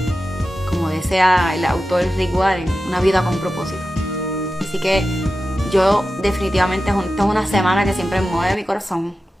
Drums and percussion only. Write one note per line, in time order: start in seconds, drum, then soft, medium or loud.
0.07 kick loud
0.07 shaker medium
0.23 shaker soft
0.40 kick loud
0.40 shaker medium
0.56 shaker medium
0.72 snare loud
0.72 shaker medium
0.89 shaker medium
1.05 kick loud
1.20 shaker soft
1.37 kick loud
1.37 shaker medium
1.53 shaker medium
1.68 kick loud
1.68 shaker soft
1.85 shaker medium
2.01 snare loud
2.01 shaker medium
2.18 snare soft
2.18 shaker medium
2.34 kick loud
2.34 shaker medium
2.50 shaker soft
2.67 kick loud
2.67 shaker medium
2.83 shaker soft
2.99 kick loud
2.99 shaker medium
3.15 shaker medium
3.32 snare loud
3.32 shaker medium
3.47 shaker medium
3.64 shaker medium
3.80 shaker soft
3.96 kick loud
3.96 shaker medium
4.13 shaker medium
4.45 shaker medium
4.61 snare loud
4.61 shaker medium
4.78 shaker medium
4.94 shaker medium
5.09 shaker soft
5.25 kick loud
5.25 shaker medium
5.41 shaker soft
5.58 kick loud
5.58 shaker medium
5.74 shaker medium
5.91 snare loud
5.91 shaker medium
6.08 shaker medium
6.24 shaker medium
6.40 shaker soft
6.56 kick loud
6.56 shaker medium
6.73 shaker medium
6.88 kick loud
7.05 shaker medium
7.20 snare loud
7.20 shaker medium
7.37 shaker medium
7.53 shaker medium
7.69 shaker soft
7.85 kick loud
7.85 shaker medium
8.02 shaker soft
8.17 kick loud
8.17 shaker medium
8.33 shaker medium
8.50 snare loud
8.50 shaker medium